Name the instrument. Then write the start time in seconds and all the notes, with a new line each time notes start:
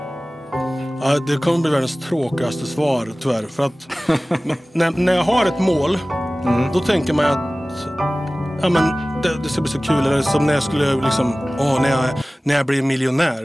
grand piano
Already playing: A2 D3 B3 E4 G4 A4 B4 C#5 D5 E5 F#5 G5 A5 B5 C#6
0.52 C3 C5 F#5 A5 C6
1.43 E3
2.31 E3 B3 E4 G4
4.93 B1
5.32 C#4 B4 E5 G5 B5
5.72 F#2
6.10 E2 C#5 F#5 A5 C#6
6.46 F#2 D5 G5 B5 D6
6.85 E2
7.22 F#2 E5 A5 C#6 E6
7.61 C#4
7.98 D3 D5 G5 B5 D6
8.38 F#2
8.75 D2 F#5 B5 D6 F#6
9.15 B3
9.51 A2
9.88 G2 E5 A5 C#6 E6
10.26 A2 D5 G5 B5 D6
10.65 G2
11.03 A2 E5 A5 C#6 E6
11.41 B3
11.77 D3 B4 E5 G5 B5
12.16 A2